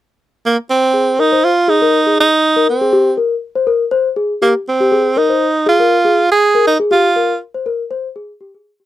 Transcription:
0.46 A#3
0.70 C4
0.94 G#4
1.19 D#4 A#4
1.32 C5
1.44 F4
1.68 D#4 G#4
1.82 A#4
2.07 G#4
2.20 D#4
2.56 A#4
2.70 C4
2.81 G#4
2.93 G4
3.17 A#4
3.55 C5
3.67 A#4
3.91 C5
4.16 G#4
4.42 A#3 G4
4.68 C4
4.80 G4
4.92 G#4
5.16 D#4 A#4
5.29 C5
5.66 F4 G#4
5.80 A#4
6.05 G#4
6.32 G#4
6.55 A#4
6.67 D#4
6.80 G#4
6.91 F4 G4
7.16 A#4
7.54 C5
7.66 A#4
7.91 C5
8.16 G#4
8.41 G4
8.54 G#4
8.80 G4

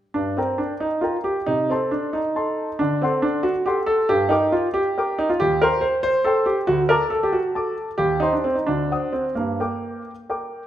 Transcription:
0.14 G2 D4
0.37 C4 A#4 G5 A#5
0.58 D4
0.80 D#4
1.01 F4 A#4 G5 A#5
1.24 G4
1.46 C3 D#4
1.70 C4 A4 A5 C6
1.91 D4
2.13 D#4
2.35 A4 A5 C6
2.79 D3 D4
3.02 C4 A4 F#5 C6
3.22 D4
3.43 F#4
3.66 G4 A4 F#5 C6
3.86 A4
4.09 G2 G4
4.29 D#4 A#4 G5 D6
4.52 F4
4.74 G4
4.98 A#4 G5 D6
5.19 D#4
5.29 F4
5.40 D#2 G4
5.62 A#4 C5 G5 C6
5.81 C5
6.03 C5
6.24 A4 C5 G5 C6
6.46 G4
6.67 D2 F#4
6.89 A4 A#4 A5 D6
7.10 A4
7.23 G4
7.33 F#4
7.55 A4 A5 D6
7.98 D#2 G4
8.20 D#4 C5 G5 C6
8.33 D4
8.44 C4
8.55 D#4
8.67 D2 D4
8.92 C5 F#5 D#6
9.13 C4
9.35 G2 A#3
9.60 A#4 G5 D6
10.29 A#4 G5 D6

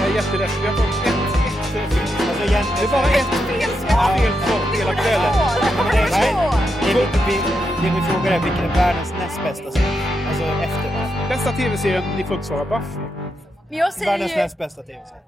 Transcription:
Already playing: G1 G2 D3 G3 B3 G4 D5
0.04 D4 G4, shaker
0.08 G3 B3
0.18 muted overdriven electric guitar stroke, closed hi-hat, shaker
0.34 G3 B3 D4 G4, shaker
0.47 D5, closed hi-hat, shaker
0.76 G3 B3 D4, kick, closed hi-hat, shaker
0.80 G4
0.89 closed hi-hat, shaker
1.04 G1 G2 D3 C5, snare, closed hi-hat, shaker
1.08 G3 B3 D4 G4
1.19 D4 G4, shaker
1.23 G3 B3
1.33 G#1 C3 D#3 G#3 C4 D#4, kick, closed hi-hat, shaker
1.37 D#4 G#4
1.49 C4 D#4 G#4, closed hi-hat
1.62 G#3 C4 D#4, closed hi-hat, shaker
1.66 G#4
1.89 G#3 C4 B4, kick, closed hi-hat, shaker
1.94 D#4 G#4
2.04 closed hi-hat, shaker
2.18 C2 G#3 C4 D#4 G#4, snare, closed hi-hat, shaker
2.22 B4
2.33 C4 D#4 G#4, shaker
2.47 F1 C3 F3 G#3 C4 F4 G#4 C5, kick, closed hi-hat, shaker
2.61 C4 F4 G#4, closed hi-hat, shaker
2.76 closed hi-hat, shaker
3.04 F3 C4 F4 G#4, kick, snare, closed hi-hat, shaker
3.18 closed hi-hat, shaker
3.32 F1 F3 C4 F4 G#4, snare, closed hi-hat, shaker
3.47 C4 F4 G#4, shaker
3.60 F3 C4 F4 G#4, closed hi-hat, shaker
3.75 C4 F4 G#4
3.89 G1 G2 D3 G3 B3 D4 G4, kick, closed hi-hat, shaker
4.17 G3 B3 D4 G4 D5, kick, closed hi-hat, shaker
4.32 shaker
4.46 G1 G2 D3 G3 B3 D4 G4 C5, snare, closed hi-hat, shaker
4.61 G3 B3 D4 G4, shaker
4.75 B4, muted overdriven electric guitar stroke, closed hi-hat, shaker
4.89 G3 B3 D4 G4, shaker
5.03 D5, closed hi-hat, shaker
5.33 G3 B3 D4 G4, kick, closed hi-hat, shaker
5.48 closed hi-hat, shaker
5.62 G1 G2 D3 G3 B3 D4 G4, snare, closed hi-hat, shaker
5.77 G3 B3 D4 G4, shaker
5.92 G#1 G#2 C3 D#3 G#3 C4 D#4 G#4, kick, closed hi-hat, shaker
6.06 G#3 C4 D#4 G#4, closed hi-hat
6.21 G#2 D#3 G#3 C4 D#4 G#4, closed hi-hat, shaker
6.39 shaker
6.51 G#3 C4 D#4 G#4, kick, closed hi-hat, shaker
6.55 B4
6.66 closed hi-hat, shaker
6.82 G#1 G#2 D#3 G#3 C4 D#4 G#4, snare, closed hi-hat, shaker
6.86 D5
6.98 G#3 C4 D#4 G#4, shaker
7.13 F1 F3 G#3 C4 F4 G#4 C5, kick, closed hi-hat, shaker
7.28 C4 F4 G#4, closed hi-hat, shaker
7.43 snare, shaker
7.61 shaker
7.76 F3 C4 F4 G#4, high tom, shaker
7.93 shaker
8.08 B1 F3 C4 F4 G#4, mid tom, shaker
8.25 C4 F4 G#4, mid tom, shaker
8.40 G#1 F3 C4 F4 G#4, floor tom, shaker
8.58 C4 F4 G#4, floor tom
8.74 G1 G2 D3 G3 B3 D4 G4, kick, snare, shaker
9.75 G1 G2 D3 G3 B3 D4 G4, kick, crash, shaker
9.79 G4

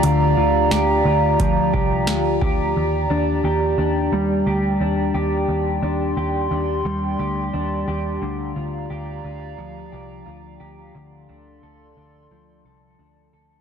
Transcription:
Already playing: F3 F4 G4 D5 F5 A#5
0.03 D2 D3, closed hi-hat
0.37 D2 F4
0.71 D2 G4, snare, closed hi-hat
1.05 D2 F4
1.40 D2 F3, kick, closed hi-hat
1.73 C2 G4, kick
2.07 D2 F4, snare, closed hi-hat
2.41 D2 G4, kick
2.75 D#2 G5
3.10 D#2 D4
3.44 D#2 G4
3.78 D#2 D4
4.12 D#2 G3
4.46 D2 G4
4.80 D#2 D4
5.14 D#2 G4
5.48 D#2 C6
5.82 D#2 D4
6.17 D#2 G4
6.51 D#2 D4
6.85 D#2 G3
7.19 D2 G4
7.53 D#2 D4
7.88 D#2 G4
8.21 D2 D3 D5 F5 A#5
8.56 D2 F4
8.90 D2 G4
9.24 D2 F4
9.58 D2 F3
9.92 C2 G4
10.26 D2 F4
10.60 D2 G4
10.94 D2 D3 A4 D5 C6
11.29 D2 D4
11.63 D2 A4
11.97 D2 D4
12.31 D2 F3
12.64 C2 A4
12.99 D2 D4
13.33 D2 A4

